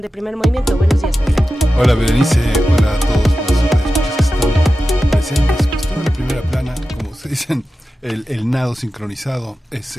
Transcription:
0.44 C#4 D#4 D#5, kick
0.54 D#1 A#4, cowbell
0.67 D#1 C#4 F4 F#4 A#4, closed hi-hat, high conga
0.80 D#2 F#4
0.91 kick, closed hi-hat, high conga
1.04 D#1 D#4
1.14 F#1, closed hi-hat
1.19 D#5
1.27 D#1, kick, high conga
1.38 F#4, kick, cowbell
1.51 high conga
1.59 A#1 D#4 F#5, closed hi-hat
1.84 kick, high conga
1.97 D#1 F#4
2.08 D#1, closed hi-hat, high conga
2.21 D#4, cowbell, low conga
2.31 kick
2.44 D#1, high conga
2.55 D#1 C#4 F4 F#4 A#4, closed hi-hat
2.68 D#2, high conga
2.78 D#4, kick, closed hi-hat
2.91 D#1
3.02 F#1, closed hi-hat, cowbell, high conga
3.15 D#1 F#4, kick
3.25 kick, high conga
3.38 D#4
3.48 A#1 C#4 F4 F#4 A#4, closed hi-hat
3.62 high conga
3.72 F#4, kick
3.85 D#1, cowbell, high conga
3.95 D#1 D#4, closed hi-hat
4.19 kick, high conga
4.32 D#1 F#4
4.42 D#1 C#4 F4 F#4 A#4, closed hi-hat, high conga
4.55 D#2 D#4
4.66 kick, closed hi-hat, cowbell
4.79 D#1, high conga
4.89 F#1 F#4, closed hi-hat
5.02 D#1, kick, high conga
5.13 D#4, kick
5.36 A#1, closed hi-hat, high conga
5.49 F#4, cowbell
5.59 kick, high conga
5.72 D#1 D#4
5.83 D#1, closed hi-hat
5.96 high conga, low conga
6.06 F#4, kick
6.19 D#1, high conga
6.30 D#1 C#4 D#4 F4 F#4 A#4, closed hi-hat, cowbell
6.43 D#2, low conga
6.53 kick, closed hi-hat, high conga
6.66 D#1 F#4
6.77 F#1, closed hi-hat, high conga, low conga
6.90 D#1 D#4, kick
7.00 kick
7.13 cowbell, high conga
7.23 D#2 C#4 F4 F#4 A#4, closed hi-hat
7.36 C#4, high conga
7.47 D#4, kick
7.60 A#3
7.70 D#1 A#4, closed hi-hat, high conga
7.83 C#4

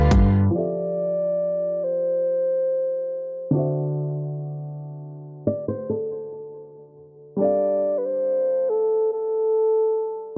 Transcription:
Already playing: B2 D3 G3 F4 G4 A4 B4 F5
0.11 G2, kick, closed hi-hat
0.51 F3 F4 G4
0.55 A4 D5 E5
1.84 C5
3.51 D3 D4
3.55 F#4 C5 E5
5.47 D5
5.68 C5
5.90 A4
7.36 G3 D4 A4
7.41 D5 F5
7.98 B4
8.05 C5
8.70 A4
9.13 A4

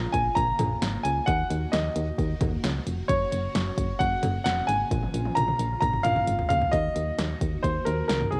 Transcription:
Already playing: C#3 A#3 F4
0.12 A#1 G#5, kick, closed hi-hat
0.35 A#1 A#5, kick, closed hi-hat
0.59 A#1, closed hi-hat, mid tom, cowbell
0.82 G#1, snare, closed hi-hat
1.03 C#2 G#5, closed hi-hat
1.26 D#2 D#3 F#4 F#5, kick, closed hi-hat
1.50 D#2, closed hi-hat
1.72 D#2 D#5, snare, closed hi-hat
1.96 D#2, closed hi-hat
2.18 D#2, kick, closed hi-hat
2.41 D#2, kick, closed hi-hat, mid tom, cowbell
2.64 C#2, snare, closed hi-hat
2.87 F1, closed hi-hat
3.08 F#1 C#3 C#5, kick, closed hi-hat
3.32 F#1, closed hi-hat
3.55 F#1, snare, closed hi-hat
3.78 F#1, kick, closed hi-hat
3.99 F#1 F#5, kick, closed hi-hat
4.23 F#1, closed hi-hat, mid tom, cowbell
4.44 F1 F#5, snare, closed hi-hat
4.67 G#1 G#5, closed hi-hat
4.91 A#1 F4, kick, closed hi-hat, high tom
5.03 high tom
5.14 A#1, closed hi-hat
5.25 high tom
5.35 A#1 A#5, closed hi-hat, mid tom
5.48 mid tom
5.59 A#1, closed hi-hat
5.81 A#1 A#5, kick, closed hi-hat, mid tom
5.93 mid tom
6.03 A#1 F5, closed hi-hat, mid tom
6.16 mid tom
6.28 G#1, closed hi-hat
6.39 floor tom
6.49 C#2 F5, closed hi-hat, floor tom
6.62 floor tom
6.72 D#2 D#3 A#3 F#4 D#5, kick, closed hi-hat
6.96 D#2, closed hi-hat
7.18 D#2, snare, closed hi-hat
7.41 D#2, kick, closed hi-hat
7.63 D#2 C5, kick, closed hi-hat
7.85 D#2 A#4, closed hi-hat
8.08 C#2 A#4, snare, closed hi-hat
8.21 mid tom
8.31 C2 G#4, closed hi-hat

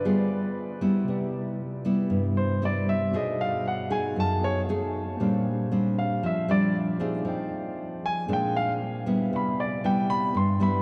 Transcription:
Already playing: B4
0.05 G3 B3 F4 G#4
0.81 G3 B3 E4
1.04 C3 E4 G4
1.09 B4 D5
1.85 G3 B3 E4
2.10 G2
2.37 C5
2.62 G3 B3 E4 D5
2.89 E5
3.11 B2 A3 B3 D#4 F#4 G#4
3.16 C#5 D#5
3.41 F5
3.68 F#5
3.90 A3 D#4 G#4 G#5
4.16 F#2 A5
4.40 B3 F#4 G#4 A4 C#5 D#5
4.44 C#5
4.69 A3 D#4 G#4
5.17 A#2 G3 A#3 C4 D4 G4 C5
5.21 D5 F5
5.72 G3 C4 D4
5.98 F5
6.23 F3 E5
6.48 G3 C4 D4 D5
6.99 A#3 C4 D#4 G4 G#4 C5 D5 F5
7.23 F3 G#4 C5
7.27 D#5 G5
8.06 G#5
8.26 A#2 G#3 A#3 C4 D4 G#4 C5
8.31 D5 F5 G5
8.57 F5
9.06 G3 B3 E4
9.31 C3 G4 B4 D5
9.35 E5 B5
9.60 D5
9.84 G3 B3 E4 G5
10.10 B5
10.35 G2 C6
10.60 G3 B3 E4 B5

